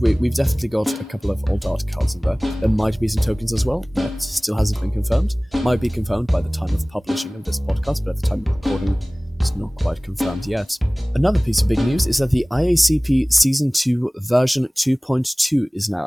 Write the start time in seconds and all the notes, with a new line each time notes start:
0.06 D#2, kick, closed hi-hat
0.44 kick, closed hi-hat
0.84 snare, closed hi-hat
1.22 C#2, closed hi-hat
1.47 kick
1.62 G#1, closed hi-hat
2.01 kick, closed hi-hat
2.23 F1, kick
2.40 F#1, snare, closed hi-hat
2.64 G1, kick
2.78 E1, closed hi-hat
3.17 F1, kick, closed hi-hat
3.55 kick, closed hi-hat
3.95 snare, closed hi-hat
4.34 muted fingered electric bass stroke, closed hi-hat
4.58 G#1, kick
4.73 A#1, closed hi-hat
5.12 kick, closed hi-hat
5.51 E1, snare, closed hi-hat
5.89 closed hi-hat
6.29 D#2, kick, closed hi-hat
6.67 kick, closed hi-hat
7.07 snare, closed hi-hat
7.45 C#2, closed hi-hat
7.70 kick
7.84 G#1, closed hi-hat
8.23 kick, closed hi-hat
8.46 F1, kick
8.63 F#1, snare, closed hi-hat
8.87 G1, kick
9.01 E1, closed hi-hat
9.40 F1, kick, closed hi-hat
9.78 kick, closed hi-hat
10.19 snare, closed hi-hat
10.57 muted fingered electric bass stroke, closed hi-hat
10.81 G#1, kick
10.96 A#1, closed hi-hat
11.35 kick, closed hi-hat
11.58 kick
11.75 F1, snare, closed hi-hat
11.99 kick
12.13 closed hi-hat
12.54 A#1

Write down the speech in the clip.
We, we've definitely got a couple of alt art cards in there. There might be some tokens as well. That still hasn't been confirmed. Might be confirmed by the time of publishing of this podcast, but at the time of recording, it's not quite confirmed yet. Another piece of big news is that the IACP Season 2 version 2.2 is now